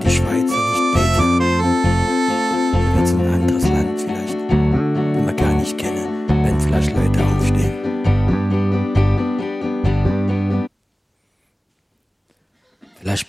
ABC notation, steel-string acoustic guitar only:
X:1
M:4/4
L:1/8
Q:1/4=135
K:Glyd
V:1 name="Steel-string acoustic guitar"
[=F,A,=C=FA] [CFA] [A,CFA] [CFA] [F,A,CFA] [CFA] [A,CFA] [CFA] | [=F,A,=C=FA] [CFA] [A,CFA] [CFA] [F,A,CFA] [CFA] [A,CFA] [CFA] | [D,F,A,DF] [A,DF] [F,A,DF] [A,DF] [D,F,A,DF] [A,DF] [F,A,DF] [A,DF] | [D,F,A,DF] [A,DF] [F,A,DF] [A,DF] [D,F,A,DF] [A,DF] [F,A,DF] [G,B,DG] |
[G,,D,G,B,DG] [G,B,DG] [G,B,DG] [G,B,DG] [G,,D,G,B,DG] [G,B,DG] [G,B,DG] [G,B,DG] | [G,,D,G,B,DG] [G,B,DG] [G,B,DG] [G,B,DG] [G,,D,G,B,DG] [G,B,DG] [G,B,DG] [G,B,DG] |]